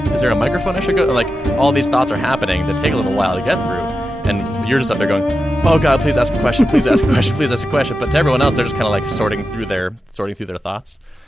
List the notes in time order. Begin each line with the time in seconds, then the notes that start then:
0.05 G1 D4, darbuka dum, frame drum
0.41 F4
0.76 G4, darbuka tek, frame drum
0.93 darbuka ka
1.10 D#4
1.44 G2 D4, darbuka dum, frame drum
1.54 D#4
1.62 D4
1.70 D#4
1.76 D4
1.84 D#4
1.92 D4
1.97 D#4, darbuka ka
2.10 D4
2.15 darbuka tek, frame drum
2.19 D#4
2.26 D4
2.32 D#4, darbuka ka
2.44 D4
2.50 D2, darbuka ka
2.84 G1 C4, darbuka dum, frame drum
3.19 A#3
3.54 darbuka tek, frame drum
3.72 darbuka ka
3.89 C4
4.24 G2 A#3, frame drum, darbuka dum
4.32 A#3
4.39 A#3
4.46 A#3
4.54 A#3
4.62 A#3
4.71 A#3
4.77 A#3, darbuka ka
4.94 D4, darbuka tek, frame drum
5.12 darbuka ka
5.28 D2 D#4, darbuka ka
5.63 G1, darbuka dum, frame drum
5.92 D#4
5.99 D4 F4
6.06 D#4
6.14 D4
6.25 D#4
6.33 F4, darbuka tek, frame drum
6.52 darbuka ka
6.69 G4
7.03 G2, frame drum, darbuka dum
7.56 darbuka ka
7.73 darbuka tek, frame drum
7.90 darbuka ka
8.07 D2
8.42 G1, darbuka dum, frame drum
8.77 darbuka ka
9.11 darbuka tek, frame drum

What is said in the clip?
Is there a microphone I should go? Like, all these thoughts are happening that take a little while to get through, and you're just up there going, "Oh God, please ask a question. Please ask a question. Please ask a question." But to everyone else, they're just kind of like sorting through their sorting through their thoughts.